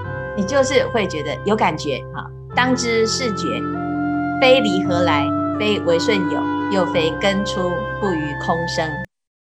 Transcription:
<<
  \new Staff \with { instrumentName = "Oboe" } { \time 6/8 \key c \major \tempo 4. = 53 c''2~ c''8 r8 | a'4. f''4. | e''4 d''8 b'4. | c''4. a''4. | }
  \new Staff \with { instrumentName = "Harp" } { \time 6/8 \key c \major <c, g'>4. <c' e' g'>4. | f,,16 f'16 g'16 f'16 d'16 f'16 d'16 f'16 d'16 f'16 d'16 f'16 | g,,16 f'16 g'16 f'16 aes'16 f'16 d'16 f'16 aes'16 f'16 aes'16 f'16 | c,16 c''16 d''16 c''16 e'16 c'16 c''16 e'16 c''16 e'16 c''16 e'16 | }
>>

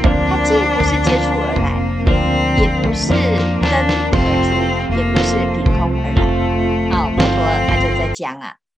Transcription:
<<
  \new Staff \with { instrumentName = "Clean electric guitar" } { \time 4/4 \key bes \major \tempo 4 = 59 <d f c' d' bes'>8 <c' d' bes'>8 <f c' d' bes'>4 <d f c' d' bes'>4 <f c' d' bes'>8 <c' d' bes'>8 | <f c' f' a'>8 <c' f' a'>8 <f c' f' a'>4 <f c' f' a'>4 <f c' f' a'>8 <c' f' a'>8 | }
  \new Staff \with { instrumentName = "Grand piano" } { \time 4/4 \key bes \major <f bes c' d'>4 <f bes c' f'>4 <f bes c' d'>4 <f bes c' d'>4 | <f a c' f'>4 <f c' f' a'>4 <f a c' f'>4 <f a c' f'>4 | }
  \new Staff \with { instrumentName = "Grand piano" } { \clef bass \time 4/4 \key bes \major d4. r2 r8 | c4. r2 r8 | }
  \new Staff \with { instrumentName = "Cello" } { \time 4/4 \key bes \major d'4. bes8 c'8. a16 bes8 d'8 | c'8. bes8. a16 a4~ a16 c'4 | }
  \new Staff \with { instrumentName = "Fingered electric bass" } { \clef bass \time 4/4 \key bes \major d,8. d,8. f,,8 d,4 f,8 ees,8 | f,,8. f,,8. c,8 f,,4 g,,8 g,,8 | }
  \new DrumStaff \with { instrumentName = "Drums" } \drummode { \time 4/4 <bd tomfh>8. tomfh16 sn8 tomfh8 <bd tomfh>8 bd16 tomfh16 sn16 sn16 sn16 sn16 | <cymc bd tomfh>4 sn8 <bd tomfh>8 <bd tomfh>8. tomfh16 sn8 tomfh8 | }
>>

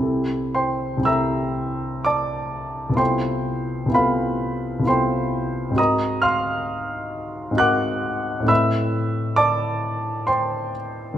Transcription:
\new Staff \with { instrumentName = "Grand piano" } { \time 3/4 \key f \major \tempo 4 = 65 << { r8 <c'' g'' c'''>8 <e'' bes'' e'''>4 <d'' a'' d'''>4 | <c'' g'' c'''>4 <b' f'' b''>4 <c'' g'' c'''>4 | <ees'' bes'' ees'''>8 <f'' c''' f'''>4. <ges'' d''' ges'''>4 | <e'' b'' e'''>4 <d'' a'' d'''>4 <c'' g'' c'''>8 r8 | } \\ { <c, c' e' g' a'>4 <c, c' e' g' a'>2 | <c, b e' f' a'>4 <c, b e' f' a'>4 <c, b e' f' a'>4 | <aes, c' ees' ges' bes'>2 <aes, c' ees' ges' bes'>4 | <a, a c' e' b'>2. | } >> }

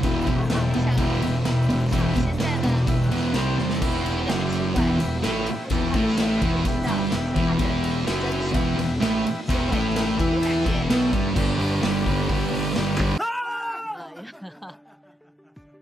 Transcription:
<<
  \new Staff \with { instrumentName = "Transistor combo organ" } { \time 4/4 \key e \minor \tempo 4 = 127 << { r1 | r4. d''8 e''16 fis''8. g''8 a''8 | r1 | r1 |
r1 | r1 | r1 | } \\ { <e' g' b'>4 <e' g' a'>4 <e' g' b'>4 <e' g' b'>4 | <e' g' b'>4 <e' g' b'>4 <e' g' b'>4 <c' g' c''>4 | <e' g' b'>4 <e' d'' g''>4 <e' g' b'>4 <e' g' b'>4 | <e' g' a'>4 <e' g' b'>4 <e' g' b'>4 <e' g' b'>4 |
<e' g' b'>4 <e' b' g''>4 <e' g' b'>4 <e' g' b'>4 | <e' g' b'>4 <e' g' b'>4 <e' g' a'>4 <e' g' a'>4 | <d' g' b'>4 <d' g' b'>4 <d' g' b'>4 <d' g' b'>4 | } >> }
  \new Staff \with { instrumentName = "Distorted electric guitar" } { \clef bass \time 4/4 \key e \minor <e, b, e>8 <e, b,>8 <e, b,>8 <e, b,>8 <e, b, e>8 <e, b,>8 <e, b,>8 <e, b,>8 | <e, b, e>8 <e, b,>8 <e, b,>8 <e, b,>8 <e, b,>8 <e, b, e>8 <c g c'>8 <c g>8 | <e, e>4 <fis, fis>4 <e, e>8 e,8 <a, a>8 r8 | <e, e>8 <a, a>4 <e, e>8 e,8 <g, g>8 e,8 <e, e>8 |
<e, e>4 <fis, fis>4 <e, e>8 e,8 <a, a>8 r8 | <e, e>8 <a, a>4 <e e'>4 <e, e>8 <b, b>8 <g, g>8 | <g, d g>8 <d g>8 <g, d g>8 <d g>8 <g, d g>8 <d g>8 <g, d g>8 <d g>8 | }
  \new Staff \with { instrumentName = "Picked electric bass" } { \clef bass \time 4/4 \key e \minor e,,8 e,,8 e,,8 e,,8 e,,4 e,,8 e,,8 | e,,8 e,,8 e,,8 e,,8 e,,8 e,8 c,8 e,8 | e,,4 fis,,4 e,,8 e,,8 a,,8 r8 | e,,8 a,,4 e,,8 e,,8 g,,8 e,,8 e,,8 |
e,,4 fis,,4 e,,8 e,,8 a,,8 r8 | e,,8 a,,4 e,4 e,,8 b,,8 g,,8 | g,,8 g,,8 g,,4 g,,4 g,,4 | }
  \new DrumStaff \with { instrumentName = "Drums" } \drummode { \time 4/4 <bd cymr>8 <bd cymr>8 <cymr sn>8 cymr8 <bd cymr>8 cymr8 <cymr sn>8 cymr8 | <bd cymr>8 <bd cymr>8 <cymr sn>8 cymr16 sn16 <bd cymr>8 cymr8 <cymr sn>8 sn16 sn16 | <cymc bd>8 cymr8 <cymr sn>8 cymr8 <bd cymr>8 cymr8 <cymr sn>8 cymr8 | <bd cymr>8 <bd cymr>8 <cymr sn>8 <bd cymr>8 <bd cymr>8 cymr8 <cymr sn>8 <bd cymr>8 |
<bd cymr>8 cymr8 <cymr sn>8 cymr8 <bd cymr>8 cymr8 <cymr sn>8 cymr8 | <bd cymr>8 <bd cymr>8 <cymr sn>8 <bd cymr>8 cymr8 <bd cymr>8 <cymr sn>8 <bd cymr>8 | <cymc bd>8 hho8 <hho sn>8 <hho bd>8 <hho bd>8 hho8 <hho sn>8 <hho bd>8 | }
>>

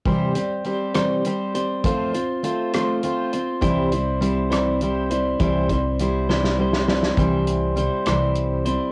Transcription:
<<
  \new Staff \with { instrumentName = "Steel-string acoustic guitar" } { \time 6/8 \key c \major \tempo 4. = 67 <c e g c' g' c''>8 <g c' g' c''>8 <g c' g' c''>8 <c e g c' g' c''>8 <g c' g' c''>8 <g c' g' c''>8 | <f a c' f' c''>8 <c' f' c''>8 <a c' f' c''>8 <f a c' f' c''>8 <a c' f' c''>8 <c' f' c''>8 | <c e g c' e' c''>8 <g c' e' c''>8 <g c' e' c''>8 <c e g c' e' c''>8 <g c' e' c''>8 <g c' e' c''>8 | <c e g c' e' c''>8 <g c' e' c''>8 <g c' e' c''>8 <c e g c' e' c''>8 <g c' e' c''>8 <g c' e' c''>8 |
<c e g c' e' c''>4 <g c' e' c''>8 <c e g c' e' c''>4 <g c' e' c''>8 | }
  \new Staff \with { instrumentName = "Upright bass" } { \clef bass \time 6/8 \key c \major r2. | r2. | c,2. | c,2. |
c,4. c,4. | }
  \new DrumStaff \with { instrumentName = "Drums" } \drummode { \time 6/8 <hh bd>8 hh8 hh8 <hh ss>8 hh8 hh8 | <hh bd>8 hh8 hh8 <hh ss>8 hh8 hh8 | <hh bd>8 hh8 hh8 <hh ss>8 hh8 hh8 | <hh bd>8 <hh bd>8 hh8 sn16 sn8 sn16 sn16 sn16 |
<hh bd>8 hh8 hh8 <hh ss>8 hh8 hh8 | }
>>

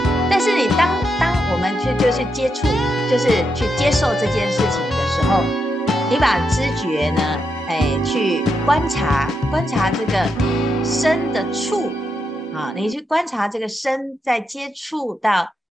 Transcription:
<<
  \new Staff \with { instrumentName = "String section" } { \time 4/4 \key a \mixolydian \tempo 4 = 93 <d' fis'' gis''>1~ | <d' fis'' gis''>1 | <cis'' g'' b''>1~ | <cis'' g'' b''>1 |
<b' cis'' g''>1 | }
  \new Staff \with { instrumentName = "Overdriven electric guitar" } { \time 4/4 \key a \mixolydian b'8 b'8 b'8 gis'2~ gis'8 | b'4 gis'8 c''8 d''8 c''8 b'8 cis''8~ | cis''4 a'4. r4. | r1 |
r1 | }
  \new Staff \with { instrumentName = "Tine electric piano" } { \time 4/4 \key a \mixolydian <b d' fis' gis'>1 | <b, d' fis' gis'>1 | <b cis' e' g'>1 | <b cis' e' g'>1 |
<b cis' e' g'>1 | }
  \new Staff \with { instrumentName = "Clean electric guitar" } { \time 4/4 \key a \mixolydian <e gis d' fis'>16 r8. <e gis d' fis'>16 r4. r16 <e gis d' fis'>16 r8. | r4 <e gis d' fis'>16 r8 <gis d' fis'>16 r4 <e gis d' fis'>16 r8. | <a, g b cis'>16 r8. <a, g b cis'>16 r4. r16 <a, g b cis'>16 r8. | r4 <a, g b cis'>16 r8 <g b cis'>16 r4 <a, g b cis'>16 r8. |
<a, g b cis'>1 | }
  \new Staff \with { instrumentName = "Fingered electric bass" } { \clef bass \time 4/4 \key a \mixolydian e,,8 r8 e,8 r16 b,,16 e,,8 r16 b,,4~ b,,16 | d,8 r8 e,,8. gis,,16 e,,16 r16 gis,,16 r16 e,,16 r16 e,,8 | a,,8 r8 a,8 r16 e,16 a,,8 r16 e,4~ e,16 | g,,8 r8 a,,8. cis,16 a,,16 r16 cis,16 r16 a,,16 r16 a,,8 |
a,,1 | }
  \new DrumStaff \with { instrumentName = "Drums" } \drummode { \time 4/4 <hh bd>4 <hh sn>8 bd8 <hh bd>4 <hh sn>4 | <hh bd>8 sn8 <hh sn>8 bd8 <hh bd>4 <hh sn>4 | <hh bd>4 <hh sn>8 bd8 <hh bd>16 sn8. <hh sn>4 | <hh bd>8 sn8 <hh sn>8 bd8 <bd sn>16 sn16 toml16 toml16 sn16 sn16 sn16 sn16 |
<cymc bd>4 r4 r4 r4 | }
>>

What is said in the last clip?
但是你当当我们去就是接触，就是去接受这件事情的时候，你把知觉呢，哎，去观察观察这个。身的触啊，你去观察这个身在接触到